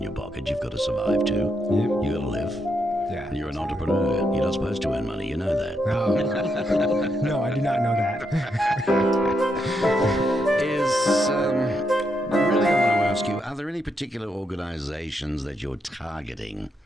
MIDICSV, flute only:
0, 0, Header, 1, 2, 480
1, 0, Start_track
1, 0, Key_signature, 0, "major"
1, 0, Tempo, 625000
1, 1064, Time_signature, 4, 2, 24, 8
1, 10287, End_track
2, 0, Start_track
2, 0, Title_t, "Flute"
2, 0, Program_c, 0, 73
2, 354, Note_on_c, 0, 74, 72
2, 468, Note_off_c, 0, 74, 0
2, 592, Note_on_c, 0, 72, 75
2, 945, Note_off_c, 0, 72, 0
2, 1451, Note_on_c, 0, 72, 75
2, 1534, Note_off_c, 0, 72, 0
2, 1792, Note_on_c, 0, 76, 74
2, 1907, Note_off_c, 0, 76, 0
2, 2033, Note_on_c, 0, 77, 92
2, 2385, Note_off_c, 0, 77, 0
2, 2752, Note_on_c, 0, 80, 78
2, 2867, Note_off_c, 0, 80, 0
2, 3371, Note_on_c, 0, 72, 76
2, 3454, Note_off_c, 0, 72, 0
2, 3712, Note_on_c, 0, 76, 76
2, 3827, Note_off_c, 0, 76, 0
2, 4191, Note_on_c, 0, 74, 73
2, 4307, Note_off_c, 0, 74, 0
2, 4430, Note_on_c, 0, 72, 79
2, 4784, Note_off_c, 0, 72, 0
2, 5290, Note_on_c, 0, 72, 80
2, 5373, Note_off_c, 0, 72, 0
2, 5633, Note_on_c, 0, 76, 73
2, 5748, Note_off_c, 0, 76, 0
2, 5873, Note_on_c, 0, 77, 94
2, 6225, Note_off_c, 0, 77, 0
2, 6592, Note_on_c, 0, 80, 77
2, 6707, Note_off_c, 0, 80, 0
2, 7211, Note_on_c, 0, 72, 77
2, 7294, Note_off_c, 0, 72, 0
2, 7550, Note_on_c, 0, 76, 77
2, 7666, Note_off_c, 0, 76, 0
2, 8031, Note_on_c, 0, 74, 81
2, 8146, Note_off_c, 0, 74, 0
2, 8271, Note_on_c, 0, 72, 76
2, 8624, Note_off_c, 0, 72, 0
2, 9130, Note_on_c, 0, 72, 84
2, 9213, Note_off_c, 0, 72, 0
2, 9471, Note_on_c, 0, 76, 78
2, 9587, Note_off_c, 0, 76, 0
2, 9711, Note_on_c, 0, 77, 97
2, 10065, Note_off_c, 0, 77, 0
2, 10287, End_track
0, 0, End_of_file